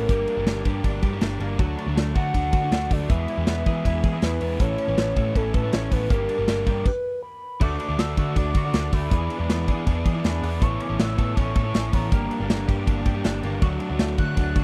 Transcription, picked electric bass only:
0.09 G1
0.37 G1
0.46 G1
0.65 G2
0.84 G1
1.02 G2
1.21 G1
1.40 G1
1.59 D2
1.86 D2
1.96 D2
2.16 D3
2.34 D2
2.53 D3
2.71 D2
2.91 D2
3.09 E2
3.37 E2
3.47 E2
3.66 E3
3.85 E2
4.04 E3
4.22 E2
4.41 E2
4.60 A1
4.88 A1
4.97 A1
5.16 A2
5.35 A1
5.54 A2
5.73 A1
5.91 A1
6.10 G1
6.39 G1
6.48 G1
6.67 G2
7.61 D2
7.89 D2
7.98 D2
8.17 D3
8.36 D2
8.55 D3
8.73 D2
8.93 D2
9.11 E2
9.40 E2
9.49 E2
9.68 E3
9.87 E2
10.06 E3
10.24 E2
10.43 E2
10.62 A1
10.90 A1
10.99 A1
11.19 A2
11.37 A1
11.55 A2
11.74 A1
11.93 A1
12.12 G1
12.40 G1
12.50 G1
12.69 G2
12.87 G1
13.06 G2
13.24 G1
13.43 G1
13.62 D2
13.90 D2
13.99 D2
14.18 D3
14.37 D2
14.56 D3

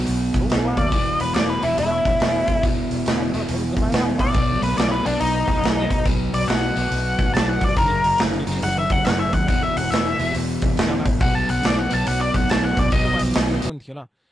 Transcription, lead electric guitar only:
0.78 D5
1.21 B4
1.35 D5
1.50 B4
1.63 E4
1.79 E4
4.20 D5
4.63 B4
4.78 D5
4.91 B4
5.05 D4
5.20 D#4
6.34 D5
6.48 F#5
7.34 A5
7.49 F#5
7.64 D5
7.77 A#4
8.64 F#5
8.79 E5
8.92 F#5
9.06 F#5
9.20 E5
9.34 F#5
9.48 F#5
9.63 E5
9.78 F#5
9.90 E5
11.22 F#5
11.35 A5
11.50 F#5
11.65 D5
11.79 F#5
11.94 A5
12.08 F#5
12.21 D5
12.36 F#5
12.50 A5
12.65 F#5
12.79 D5
12.93 D#5

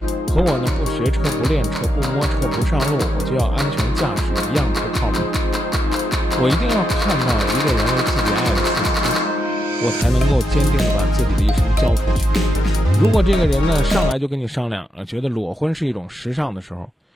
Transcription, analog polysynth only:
Already playing: F3 C4 D#4 G#4 C5
0.28 F3 C4 D#4 G#4 F5
0.58 F3 C4 D#4 G#4 F5
0.67 G3 C#4 D#4 A#4 C#5
0.86 G3 C#4 D#4 A#4 C#5
1.16 G3 C#4 D#4 A#4 C#5
1.45 G3 C#4 D#4 A#4 C#5
1.84 G3 C#4 D#4 A#4 F5
2.14 G3 C#4 D#4 A#4 F5
2.23 G3 C#4 D#4 A#4 C#5
2.42 G3 C#4 D#4 A#4 C#5
2.72 G3 C#4 D#4 A#4 C#5
3.00 G3 C#4 D#4 A#4 C#5
3.20 G3 C#4 D#4 A#4 C5
3.50 G3 C#4 D#4 A#4 C#5
3.78 F3 C4 D#4 G#4 C5
3.98 F3 C4 D#4 G#4 C5
4.28 F3 C4 D#4 G#4 C5
4.56 F3 C4 D#4 G#4 C5
4.76 F3 C4 D#4 G#4 C5
5.06 F3 C4 D#4 G#4 C5
5.34 F3 C4 D#4 G#4 C5
5.54 F3 C4 D#4 G#4 C5
5.84 F3 C4 D#4 G#4 C5
6.12 F3 C4 D#4 G#4 C5
6.32 F3 C4 D#4 G#4 C5
6.62 F3 C4 D#4 G#4 C5
6.90 F3 C4 D#4 G#4 C5
7.10 F3 C4 D#4 G#4 C5
7.29 F3 C4 D#4 G#4 C5
7.48 F3 C4 D#4 G#4 C5
7.68 F3 C4 D#4 G#4 C5
7.88 F3 C4 D#4 G#4 C5
8.07 F3 C4 D#4 G#4 C5
8.27 F3 C4 D#4 G#4 C5
8.46 F3 C4 D#4 G#4 C5
8.65 F3 C4 D#4 G#4 C5
8.85 F3 C4 D#4 G#4 C5
9.04 F3 C4 D#4 G#4 C5
10.02 F3 C4 D#4 G#4 C5
10.21 F3 C4 D#4 G#4 C5
10.51 F3 C4 D#4 G#4 C5
10.80 F3 C4 D#4 G#4 C5
10.99 F3 C4 D#4 G#4 A#4
11.29 F3 C4 D#4 G#4 C5
11.58 F3 C4 D#4 G#4 C5
11.77 F3 C4 D#4 G#4 C5
12.07 F3 C4 D#4 G#4 C5
12.36 F3 C4 D#4 G#4 C5
12.55 F3 C4 D#4 G#4 A#4
12.85 F3 C4 D#4 G#4 C5
13.13 G3 C#4 D#4 A#4 C#5
13.33 G3 C#4 D#4 A#4 C#5
13.63 G3 C#4 D#4 A#4 C#5
13.91 G3 C#4 D#4 A#4 C#5

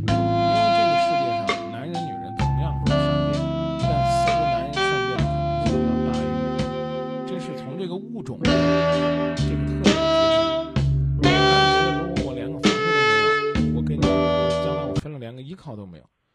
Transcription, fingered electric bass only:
0.08 A1
2.40 C#2
2.87 D2
3.81 C2
5.19 D2
5.66 D#2
8.46 E2
9.38 D2
10.76 C#2
11.24 D2
13.56 D#2
14.03 E2
14.96 D2

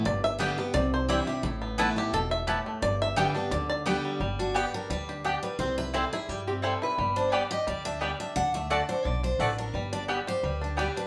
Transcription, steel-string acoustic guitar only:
0.05 G2
0.39 D3 G3 B3 G4
0.58 B3 G4
0.74 C3
1.08 E3 G3 D4 E4
1.27 D4 E4
1.43 A2
1.78 E3 A3 B3 E4
1.96 B3 E4
2.14 B2
2.48 A2
2.82 G2
3.16 D3 G3 B3 G4
3.35 B3 G4
3.52 D3
3.86 D3 G3 B3 G4
4.40 F#4
4.56 G4
4.74 A#4
4.90 B4
5.09 D4
5.24 G4
5.43 B4
5.59 C5
5.78 B4
5.94 A4
6.13 G#4
6.29 G4
7.16 C5
7.32 D5
7.51 D#5
7.68 D5
7.85 E5
8.02 D5
8.20 E5
8.36 F#5
8.54 E5
8.71 D5
8.89 C5
9.05 D5
9.24 C5
9.40 B4
9.58 A#4
9.74 B4
9.93 D5
10.28 C5
10.45 B4
10.64 D4
10.79 G4
10.97 B4

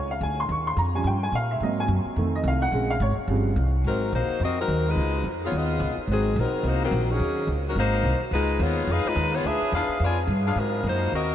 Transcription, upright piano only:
0.11 F5
0.23 G#5
0.40 C6
0.52 C#6
0.67 C6
0.78 A#5
0.95 F3 G3 C#4 G#5
1.07 G5
1.23 G#5
1.35 F5
1.51 E5
1.62 F#3 A#3 C4 D#5
1.80 G#5
2.18 D#3 A3 C4
2.35 D#5
2.48 F5
2.62 F#5
2.73 C#3 G#3 C4
2.90 F5
3.02 C#5
3.29 C#3 F3 G3 C4

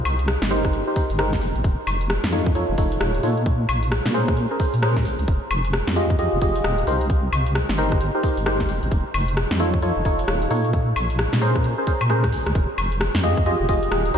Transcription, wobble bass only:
0.05 C2
0.42 G1
1.10 G1
1.42 F1
1.56 A1
1.64 F1
1.87 F1
2.24 F2
2.69 F1
2.78 F1
3.01 D#1
3.23 A#2
3.69 A#1
4.06 A#2
4.74 A#2
5.05 A#1
5.19 C#2
5.28 F1
5.51 F1
5.87 F2
6.33 F1
6.42 F1
6.64 D#1
6.87 C2
7.33 C2
7.69 G1
8.37 G1
8.69 F1
8.83 A1
8.92 F1
9.14 F1
9.51 F2
9.96 F1
10.05 F1
10.28 D#1
10.51 A#2
10.96 A#1
11.33 A#2
12.01 A#2
12.33 A#1
12.47 C#2
12.55 F1
12.78 F1
13.15 F2
13.60 F1
13.69 F1
13.92 D#1

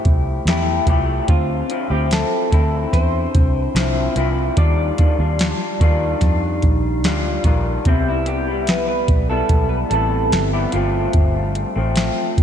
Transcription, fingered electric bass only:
0.06 C2
0.45 E2
0.87 C2
1.28 D2
1.90 D2
2.52 D2
2.93 E2
3.35 C2
3.75 C2
4.16 C2
4.57 D#2
5.19 D#2
5.80 D#2
6.21 F2
6.63 A#1
7.04 D2
7.44 A#1
7.86 C2
9.08 B1
9.50 B1
9.91 A1
10.32 G1
10.73 G1
11.14 G1
11.76 A1
12.38 G1

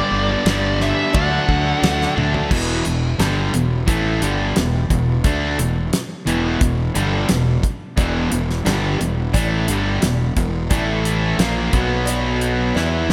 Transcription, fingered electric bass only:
0.11 G1
0.45 G1
1.15 D2
1.48 D2
1.82 D2
2.17 D2
2.51 E1
2.86 E1
3.19 G1
3.54 E1
3.88 A1
4.22 G1
4.57 E1
4.90 E1
5.24 D2
5.59 E1
6.27 E1
6.61 E1
6.96 G1
7.29 E1
7.98 E1
8.32 E1
8.66 G1
9.01 E1
9.34 A1
9.68 G1
10.03 E1
10.37 E1
10.71 A1
11.38 A#1
11.73 B1
12.76 E2
13.09 E1

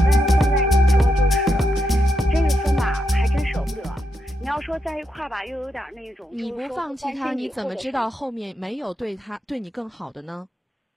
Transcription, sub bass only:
Already playing: C2
0.29 C2
0.71 C2
1.17 G1
1.47 G1
1.89 C2
2.19 C2
2.66 C2
3.08 C2
3.55 G1
3.85 G1
4.27 C2
4.57 C2
5.03 C2
5.46 C2
5.93 G1
6.22 G1
6.64 A#1

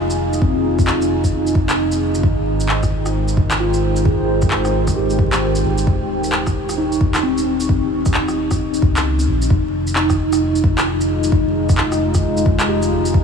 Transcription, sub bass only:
Already playing: F1
0.42 F1
2.15 G1
2.23 G#1
4.05 G#1
5.64 G#1
5.87 D#1
7.69 D#1
8.82 C#2
9.28 A#1
9.50 F1
11.32 F1
12.91 F1
13.14 F1

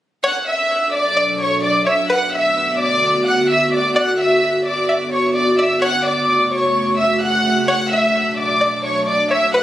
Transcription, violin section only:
0.24 F#5 F#6
0.47 E5 E6
0.93 D5 D6
1.40 C#5 C#6
1.63 D5 D6
1.87 E5 E6
2.10 F#5 F#6
2.33 E5 E6
2.79 D5 D6
3.26 F#5 F#6
3.50 E5 E6
3.73 D5 D6
3.96 F#5 F#6
4.19 E5 E6
4.66 D5 D6
5.12 C#5 C#6
5.35 D5 D6
5.59 E5 E6
5.82 F#5 F#6
6.05 D5 D6
6.52 C#5 C#6
6.98 E5 E6
7.22 F#5 F#6
7.68 F#5 F#6
7.91 E5 E6
8.38 D5 D6
8.84 C#5 C#6
9.08 D5 D6
9.31 E5 E6
9.54 F#5 F#6

